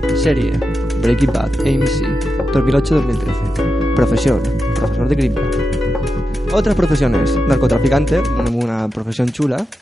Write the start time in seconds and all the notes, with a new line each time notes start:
Already playing: G#4 C#5
0.03 A1 C#4 E4 G#4 B4
0.25 B4, cross-stick
0.61 A4, cross-stick, high bongo
0.84 cross-stick
1.06 B4
1.28 high bongo
1.59 G1 D4 E4 A4 B4
1.81 B4
2.03 A4, cross-stick
2.25 A4
2.39 cross-stick, high bongo
2.48 G4
2.62 cross-stick
2.92 F#4
3.28 E4
3.59 A1 C#4 E4 G#4 B4 C#5
3.81 C#5, cross-stick
4.17 B4, cross-stick, high bongo
4.39 cross-stick
4.61 C#5
4.84 high bongo
5.36 E1 D4 F#4 G#4 B4 C#5
5.59 B4, cross-stick
5.81 B4
5.95 cross-stick, high bongo
6.03 G#4
6.17 cross-stick
6.47 G#4
6.84 G#4
7.14 A1 C#4 E4 G#4 B4 C#5
7.36 C#5, cross-stick
7.72 B4, cross-stick, high bongo
7.95 cross-stick
8.17 C#5
8.39 high bongo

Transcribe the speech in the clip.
Serie, Breaking Bad, AMC. 2008-2013. Profesión, profesor de química. Otras profesiones, narcotraficante, una, una profesión chula.